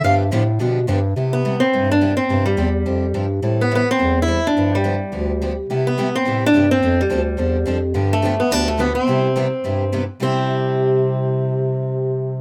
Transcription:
0.03 bass clarinet G2, steel-string acoustic guitar D3 F3 B3 D4 G4 F5
0.31 bass clarinet A2, steel-string acoustic guitar D3 F3 B3 D4 G4
0.59 bass clarinet B2, steel-string acoustic guitar D3 F3 B3 D4 G4
0.88 bass clarinet G2, steel-string acoustic guitar D3 F3 B3 D4 G4
1.16 bass clarinet C3, steel-string acoustic guitar C3 G3 B3 E4 G4
1.33 steel-string acoustic guitar B3
1.45 steel-string acoustic guitar C3 G3 B3 E4 G4
1.60 steel-string acoustic guitar C4
1.73 bass clarinet G2, steel-string acoustic guitar C3 G3 B3 E4 G4
1.91 steel-string acoustic guitar D4
2.01 steel-string acoustic guitar C3 G3 B3 E4 G4
2.17 steel-string acoustic guitar C4
2.29 bass clarinet G2, steel-string acoustic guitar C3 F3 C4 D4 G4
2.46 steel-string acoustic guitar G3
2.57 bass clarinet E2, steel-string acoustic guitar C3 F3 C4 D4 G4
2.86 bass clarinet F2, steel-string acoustic guitar C3 F3 C4 D4 G4
3.14 bass clarinet G2, steel-string acoustic guitar C3 F3 C4 D4 G4
3.42 bass clarinet A2, steel-string acoustic guitar E3 G3 C4 E4 A4
3.61 steel-string acoustic guitar B3
3.71 steel-string acoustic guitar E3 G3 C4 E4 A4
3.75 steel-string acoustic guitar B3
3.91 steel-string acoustic guitar C4
3.98 bass clarinet E2, steel-string acoustic guitar E3 G3 C4 E4 A4
4.22 steel-string acoustic guitar E4
4.28 steel-string acoustic guitar E3 G3 C4 E4 A4
4.47 steel-string acoustic guitar D4
4.56 bass clarinet G2, steel-string acoustic guitar D3 F3 B3 D4 G4
4.75 steel-string acoustic guitar G3
4.84 steel-string acoustic guitar D3 F3 B3 D4 G4
5.12 bass clarinet D2, steel-string acoustic guitar D3 F3 B3 D4 G4
5.42 steel-string acoustic guitar D3 F3 B3 D4 G4
5.69 bass clarinet C3, steel-string acoustic guitar C3 G3 B3 E4 G4
5.87 steel-string acoustic guitar B3
5.97 steel-string acoustic guitar C3 G3 B3 E4 G4
6.15 steel-string acoustic guitar C4
6.25 bass clarinet A2, steel-string acoustic guitar C3 G3 B3 E4 G4
6.46 steel-string acoustic guitar D4
6.53 bass clarinet G2, steel-string acoustic guitar C3 G3 B3 E4 G4
6.71 steel-string acoustic guitar C4
6.83 bass clarinet F2, steel-string acoustic guitar F3 C4 D4 A4
7.01 steel-string acoustic guitar G3
7.10 bass clarinet D2, steel-string acoustic guitar F3 C4 D4 A4
7.37 bass clarinet E2, steel-string acoustic guitar F3 C4 D4 A4
7.65 bass clarinet F2, steel-string acoustic guitar F3 C4 D4 A4
7.94 bass clarinet G2, steel-string acoustic guitar D3 F3 B3 D4 G4
8.13 steel-string acoustic guitar A3
8.22 steel-string acoustic guitar D3 F3 B3 D4 G4
8.40 steel-string acoustic guitar B3
8.50 bass clarinet D2, steel-string acoustic guitar D3 F3 B3 D4 G4
8.68 steel-string acoustic guitar A3
8.79 steel-string acoustic guitar D3 F3 B3 D4 G4
8.95 steel-string acoustic guitar C4
9.07 bass clarinet C3, steel-string acoustic guitar C3 G3 B3 E4 G4
9.36 steel-string acoustic guitar C3 G3 B3 E4 G4
9.63 bass clarinet G2, steel-string acoustic guitar C3 G3 B3 E4 G4
9.93 steel-string acoustic guitar C3 G3 B3 E4 G4
10.20 bass clarinet C3, steel-string acoustic guitar C3 G3 C4 E4 G4

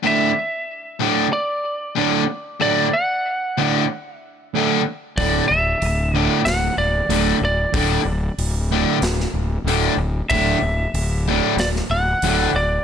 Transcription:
0.03 distorted electric guitar D2 A2 D3
0.07 lead electric guitar E5
0.99 distorted electric guitar D2 A2 D3
1.33 lead electric guitar D5
1.95 distorted electric guitar D2 A2 D3
2.60 distorted electric guitar D2 A2 D3, lead electric guitar D5
2.93 lead electric guitar F#5
3.57 distorted electric guitar D2 A2 D3
4.16 lead electric guitar E5
4.55 distorted electric guitar D2 A2 D3
5.17 fingered electric bass D1, distorted electric guitar D2 A2 D3, lead electric guitar D5, kick, open hi-hat
5.48 fingered electric bass D1, lead electric guitar E5
5.82 fingered electric bass D1, open hi-hat
6.15 distorted electric guitar D2 A2 D3
6.19 lead electric guitar D5
6.45 fingered electric bass D1, lead electric guitar F#5, snare, open hi-hat
6.77 fingered electric bass D1, lead electric guitar D5
7.09 fingered electric bass D1, distorted electric guitar D2 A2 D3, open hi-hat
7.41 fingered electric bass D1, lead electric guitar D5
7.74 fingered electric bass D1, distorted electric guitar D2 A2 D3, kick, open hi-hat
8.05 fingered electric bass D1
8.38 fingered electric bass D1, open hi-hat
8.72 distorted electric guitar D2 A2 D3
9.02 fingered electric bass D1, snare, open hi-hat
9.20 snare
9.34 fingered electric bass D1
9.64 fingered electric bass D1, distorted electric guitar D2 A2, open hi-hat
9.69 distorted electric guitar D3
9.97 fingered electric bass D1
10.30 fingered electric bass D1, distorted electric guitar D2 A2 D3, lead electric guitar E5, kick, open hi-hat
10.62 fingered electric bass D1
10.94 fingered electric bass D1, open hi-hat
11.28 distorted electric guitar D2 A2 D3
11.57 fingered electric bass D1, lead electric guitar D5, snare, open hi-hat
11.76 snare
11.90 fingered electric bass D1, lead electric guitar F#5
12.22 fingered electric bass D1, distorted electric guitar D2 A2 D3, open hi-hat
12.54 fingered electric bass D1, lead electric guitar D5

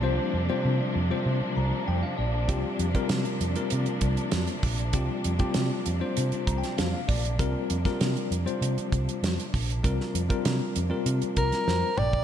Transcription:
Already playing: string section C3 F3 A#3 D4
0.02 fingered electric bass C2, tine electric piano G3 C4 F4 C5
0.34 fingered electric bass F2
0.49 tine electric piano G3 C4 F4 C5
0.65 fingered electric bass C3
0.96 fingered electric bass F2
1.10 tine electric piano G3 C4 F4 C5
1.26 fingered electric bass C3
1.41 muted fingered electric bass stroke
1.57 fingered electric bass C2, tine electric piano A#5
1.88 fingered electric bass F2, tine electric piano G5
2.03 tine electric piano F5
2.18 fingered electric bass A#1, tine electric piano D5
2.48 fingered electric bass C2, tine electric piano G3 C4 F4 G4, kick, closed hi-hat
2.79 fingered electric bass F2, closed hi-hat
2.95 tine electric piano G3 C4 F4 A#4, kick, closed hi-hat
3.09 fingered electric bass C3, snare, closed hi-hat
3.25 closed hi-hat
3.41 fingered electric bass F2, closed hi-hat
3.55 tine electric piano G3 C4 F4 A#4, closed hi-hat
3.70 fingered electric bass C3, closed hi-hat
3.86 muted fingered electric bass stroke, closed hi-hat
4.01 fingered electric bass C2, kick, closed hi-hat
4.17 closed hi-hat
4.32 fingered electric bass F2, snare, closed hi-hat
4.47 closed hi-hat
4.63 fingered electric bass A#1, kick, open hi-hat
4.78 closed hi-hat
4.93 fingered electric bass C2, tine electric piano G3 C4 F4 G4, kick, closed hi-hat
5.24 fingered electric bass F2, closed hi-hat
5.39 tine electric piano G3 C4 F4 G4, kick, closed hi-hat
5.54 fingered electric bass C3, snare, closed hi-hat
5.86 fingered electric bass F2, closed hi-hat
6.00 tine electric piano G3 C4 F4 C5
6.17 fingered electric bass C3, closed hi-hat
6.32 muted fingered electric bass stroke, closed hi-hat
6.47 fingered electric bass C2, tine electric piano A#5, kick, closed hi-hat
6.58 tine electric piano G5
6.63 snare, closed hi-hat
6.78 fingered electric bass F2, tine electric piano F5, snare, closed hi-hat
6.94 tine electric piano F5
7.08 fingered electric bass A#1, tine electric piano D5, kick, open hi-hat
7.25 closed hi-hat
7.39 fingered electric bass C2, tine electric piano G3 C4 F4 A#4, kick, closed hi-hat
7.70 fingered electric bass F2, closed hi-hat
7.85 tine electric piano G3 C4 F4 A#4, kick, snare, closed hi-hat
8.01 fingered electric bass C3, snare, closed hi-hat
8.17 closed hi-hat
8.31 fingered electric bass F2, closed hi-hat
8.46 tine electric piano G3 C4 F4 C5, closed hi-hat
8.61 fingered electric bass C3, closed hi-hat
8.78 muted fingered electric bass stroke, closed hi-hat
8.92 fingered electric bass C2, kick, closed hi-hat
9.09 closed hi-hat
9.23 fingered electric bass F2, snare, closed hi-hat
9.40 closed hi-hat
9.54 fingered electric bass A#1, kick, open hi-hat
9.70 closed hi-hat
9.83 fingered electric bass C2, tine electric piano G3 C4 F4 A#4, kick, closed hi-hat
10.00 snare
10.15 fingered electric bass F2, closed hi-hat
10.29 tine electric piano G3 C4 F4 A#4, kick, closed hi-hat
10.45 fingered electric bass C3, snare, closed hi-hat
10.76 fingered electric bass F2, closed hi-hat
10.90 tine electric piano G3 C4 F4 A#4
11.06 fingered electric bass C3, closed hi-hat
11.22 muted fingered electric bass stroke, closed hi-hat
11.36 fingered electric bass C2, soprano saxophone A#4, kick, closed hi-hat
11.52 snare, closed hi-hat
11.68 fingered electric bass F2, tine electric piano C5, snare
11.97 fingered electric bass A#1, soprano saxophone D5, tine electric piano G5, mid tom
12.13 kick

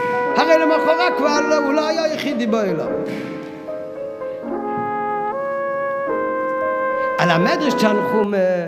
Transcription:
Already playing: upright bass B1, upright piano G#3 B3 D#4 F#4, flugelhorn B4
0.13 upright piano F#5
0.26 upright piano C#4 E4 G#4
0.33 upright piano E5
0.51 upright piano D#5
0.70 upright piano C#5
0.93 upright piano B4
1.11 upright piano G#4
1.25 upright bass C2, upright piano A#3 D4
1.32 upright piano D#4 F#4, flugelhorn A#4
2.11 upright piano D#5
2.31 upright piano D5
2.48 upright piano C5
2.69 upright piano A#4
2.86 upright bass F2, upright piano C#4 D#4 C5
2.91 upright piano A4
3.68 upright piano D#5
3.95 upright piano C#5
4.21 upright piano C5
4.43 upright piano A#3 C#4
4.48 upright bass A#1, upright piano F4, flugelhorn G#4
4.53 upright piano G#4
5.32 flugelhorn C#5
6.06 upright bass F1, upright piano D#4 G#4 A#4, flugelhorn C5
6.61 upright piano D#5
6.89 upright piano C#5
7.14 upright piano C5
7.40 upright piano A#4
7.64 upright bass C#2, upright piano B3 C#4 E4, flugelhorn B4
7.69 upright piano G#4

